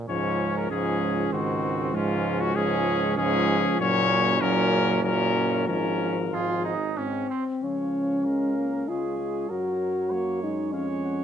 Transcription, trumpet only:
0.09 0.52 C#5 loud
0.57 0.70 A#4 loud
0.71 1.31 G#4 loud
1.32 1.96 F#4 loud
1.95 2.42 F4 loud
2.40 2.57 F#4 loud
2.55 3.17 G#4 loud
3.17 3.79 G#4 loud
3.80 4.43 C#5 loud
4.41 5.03 A#4 loud
5.04 5.66 A#4 loud
5.68 6.35 A#4 loud
6.34 6.99 G#4 medium
7.64 8.85 F5 soft
8.89 9.49 C#5 soft
9.51 10.71 C#5 soft
10.73 10.87 F5 soft
11.04 11.23 F#5 medium

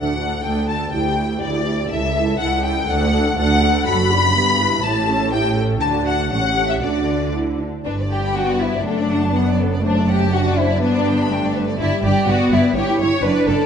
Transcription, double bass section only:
0.00 0.38 D2 soft
0.44 0.87 D2 soft
0.92 1.36 D2 soft
1.42 1.85 D2 soft
1.91 2.34 C#2 soft
2.40 2.83 C#2 soft
2.89 3.32 D2 medium
3.38 3.82 D2 medium
3.88 4.33 F#1 medium
4.36 4.84 G1 soft
4.84 5.80 A1 medium
5.81 6.28 D2 soft
6.31 6.82 A1 soft
6.82 7.65 D2 soft
7.85 8.81 G1 soft
8.85 10.82 F#1 soft
10.82 11.78 G1 medium
11.80 11.88 G1 medium
12.03 12.11 G1 medium
12.27 12.35 G1 medium
12.51 12.59 G1 medium
12.75 12.83 G1 medium
12.99 13.07 G1 medium
13.23 13.31 F#1 medium
13.47 13.55 F#1 medium

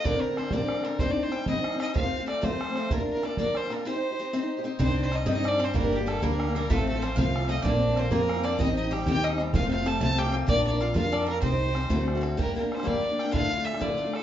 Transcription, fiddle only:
0.04 0.23 D5 loud
0.21 0.39 A#4 medium
0.37 0.54 C5 medium
0.53 0.86 D5 medium
0.85 1.01 A#4 medium
0.99 1.13 C5 medium
1.11 1.24 D5 medium
1.23 1.34 C5 medium
1.32 1.47 G5 medium
1.48 1.78 D#5 loud
1.81 1.95 D#5 medium
1.96 2.25 F5 medium
2.28 2.45 D5 medium
2.44 2.93 C5 medium
2.92 3.08 A#4 medium
3.10 3.27 A#4 medium
3.25 3.38 D5 medium
3.39 3.58 D5 medium
3.56 3.74 C5 medium
3.72 3.88 A#4 medium
3.86 4.50 C5 medium
4.83 4.98 C5 medium
5.01 5.17 C5 medium
5.15 5.29 D#5 medium
5.32 5.49 D#5 medium
5.48 5.65 D5 loud
5.64 5.77 C5 medium
5.78 5.97 A#4 loud
5.96 6.11 G4 medium
6.10 6.25 A4 medium
6.24 6.55 A#4 medium
6.56 6.73 A#4 medium
6.72 6.88 A4 loud
6.88 7.04 A4 medium
7.03 7.17 C5 medium
7.18 7.48 F5 medium
7.49 7.63 D#5 medium
7.65 8.00 D5 medium
7.99 8.12 C5 medium
8.13 8.46 A#4 loud
8.44 8.61 D5 medium
8.59 8.76 D#5 loud
8.77 8.93 D#5 medium
8.92 9.07 G5 medium
9.08 9.25 G5 loud
9.24 9.39 D#5 loud
9.55 9.70 F5 loud
9.71 9.89 F5 medium
9.87 10.01 A5 medium
10.01 10.20 A5 loud
10.18 10.33 G5 loud
10.49 10.65 D5 loud
10.66 10.84 D5 medium
10.82 10.95 F5 medium
10.96 11.14 F5 loud
11.13 11.28 D5 loud
11.28 11.41 A#4 medium
11.42 12.18 C5 medium
12.42 12.56 A#4 medium
12.58 12.76 A#4 medium
12.74 12.88 C5 medium
12.87 13.21 D5 loud
13.20 13.32 G5 loud
13.33 13.66 F5 loud
13.65 13.83 E5 medium
13.81 14.16 D5 medium
14.15 14.23 A4 medium

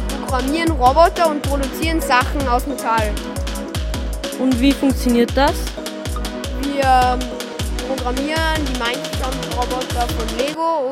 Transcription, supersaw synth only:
0.01 0.37 G#3 medium
0.01 0.37 B3 medium
0.01 0.37 D#4 medium
0.01 0.37 F#4 medium
0.01 0.37 B4 medium
0.39 0.56 G#3 medium
0.39 0.56 B3 medium
0.39 0.56 D#4 medium
0.39 0.56 F#4 medium
0.39 0.56 B4 medium
0.86 0.98 G#3 medium
0.86 0.98 B3 medium
0.86 0.98 D#4 medium
0.86 0.98 F#4 medium
0.86 0.98 B4 medium
1.25 1.36 G#3 medium
1.25 1.36 B3 medium
1.25 1.36 D#4 medium
1.25 1.36 F#4 medium
1.25 1.36 A#4 medium
1.44 1.52 G#3 medium
1.44 1.52 B3 medium
1.44 1.52 D#4 medium
1.44 1.52 F#4 medium
1.44 1.52 B4 medium
1.55 1.91 G#3 medium
1.55 1.90 B3 medium
1.55 1.91 D#4 medium
1.55 1.91 F#4 medium
1.55 1.91 B4 medium
1.93 2.10 G#3 medium
1.93 2.10 B3 medium
1.93 2.10 D#4 medium
1.93 2.10 F#4 medium
1.93 2.10 B4 medium
2.40 2.52 G#3 medium
2.40 2.52 B3 medium
2.40 2.52 C#4 medium
2.40 2.52 E4 medium
2.40 2.52 B4 medium
2.78 2.90 G#3 medium
2.78 2.90 B3 medium
2.78 2.90 C#4 medium
2.78 2.90 E4 medium
2.78 2.90 G#4 medium
2.98 3.06 G#3 medium
2.98 3.06 B3 medium
2.98 3.06 C#4 medium
2.98 3.06 E4 medium
2.98 3.06 B4 medium
3.08 3.44 G#3 medium
3.08 3.44 B3 medium
3.08 3.44 C#4 medium
3.08 3.44 E4 medium
3.08 3.44 B4 medium
3.47 3.64 G#3 medium
3.47 3.64 B3 medium
3.47 3.64 C#4 medium
3.47 3.64 E4 medium
3.47 3.64 B4 medium
3.94 4.06 G#3 medium
3.94 4.06 B3 medium
3.94 4.06 C#4 medium
3.94 4.06 E4 medium
3.94 4.06 B4 medium
4.32 4.44 G#3 medium
4.32 4.44 B3 medium
4.32 4.44 C#4 medium
4.32 4.44 E4 medium
4.32 4.44 G#4 medium
4.52 4.60 B3 medium
4.52 4.60 B4 medium
4.62 4.98 G#3 medium
4.62 4.98 B3 medium
4.62 4.98 C#4 medium
4.62 4.98 E4 medium
4.62 4.98 B4 medium
5.01 5.18 G#3 medium
5.01 5.18 B3 medium
5.01 5.18 C#4 medium
5.01 5.18 E4 medium
5.01 5.18 B4 medium
5.48 5.59 G#3 medium
5.48 5.59 B3 medium
5.48 5.59 D#4 medium
5.48 5.59 F#4 medium
5.48 5.59 B4 medium
5.86 5.98 G#3 medium
5.86 5.98 B3 medium
5.86 5.98 D#4 medium
5.86 5.98 F#4 medium
5.86 5.98 A#4 medium
6.05 6.14 B3 medium
6.05 6.13 F#4 medium
6.05 6.14 B4 medium
6.16 6.52 G#3 medium
6.16 6.52 B3 medium
6.16 6.52 D#4 medium
6.16 6.52 F#4 medium
6.16 6.52 B4 medium
6.55 6.72 G#3 medium
6.55 6.72 B3 medium
6.55 6.72 D#4 medium
6.55 6.72 F#4 medium
6.55 6.72 B4 medium
7.02 7.13 G#3 medium
7.02 7.13 B3 medium
7.02 7.13 D#4 medium
7.02 7.13 F#4 medium
7.02 7.13 B4 medium
7.40 7.52 G#3 medium
7.40 7.52 B3 medium
7.40 7.52 D#4 medium
7.40 7.52 F#4 medium
7.40 7.52 A#4 medium
7.59 7.67 G#3 medium
7.59 7.67 B3 medium
7.59 7.67 D#4 medium
7.70 8.06 G#3 medium
7.70 8.06 B3 medium
7.70 8.06 D#4 medium
7.70 8.06 F#4 medium
7.70 8.06 B4 medium
8.08 8.25 G#3 medium
8.08 8.25 B3 medium
8.08 8.25 D#4 medium
8.08 8.25 F#4 medium
8.08 8.25 B4 medium
8.55 8.67 E3 medium
8.55 8.67 C#4 medium
8.55 8.67 D#4 medium
8.55 8.67 F#4 medium
8.55 8.67 B4 medium
8.94 9.06 E3 medium
8.94 9.06 C#4 medium
8.94 9.06 D#4 medium
8.94 9.06 F#4 medium
8.94 9.06 A#4 medium
9.13 9.21 E3 medium
9.13 9.21 C#4 medium
9.13 9.21 D#4 medium
9.13 9.21 F#4 medium
9.13 9.21 B4 medium
9.24 9.60 E3 medium
9.24 9.60 C#4 medium
9.24 9.60 D#4 medium
9.24 9.60 F#4 medium
9.24 9.60 B4 medium
9.62 9.79 E3 medium
9.62 9.79 C#4 medium
9.62 9.79 D#4 medium
9.62 9.79 F#4 medium
9.62 9.79 B4 medium
10.09 10.21 E3 medium
10.09 10.21 C#4 medium
10.09 10.21 D#4 medium
10.09 10.21 F#4 medium
10.09 10.21 B4 medium
10.48 10.54 E3 medium
10.48 10.54 C#4 medium
10.48 10.54 D#4 medium
10.48 10.54 F#4 medium
10.48 10.54 A#4 loud

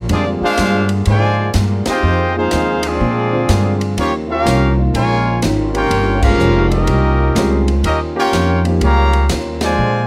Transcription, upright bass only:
0.09 0.39 F2 loud
0.41 muted upright bass stroke soft
0.58 1.05 G2 loud
1.07 1.54 G#2 medium
1.54 1.85 G2 loud
1.87 muted upright bass stroke soft
2.03 2.50 F2 medium
2.52 2.99 D#2 loud
3.00 3.47 A#2 loud
3.49 3.96 G2 medium
3.97 4.44 D#2 medium
4.46 4.93 C2 loud
4.94 5.41 A#1 loud
5.43 5.90 G#1 loud
5.90 6.38 G1 medium
6.39 6.86 F1 medium
6.87 7.34 C2 medium
7.35 7.83 C#2 loud
7.83 8.31 D#2 medium
8.33 8.80 F2 loud
8.81 9.28 C#2 loud
9.30 9.77 D#2 medium
9.78 10.07 A#2 medium

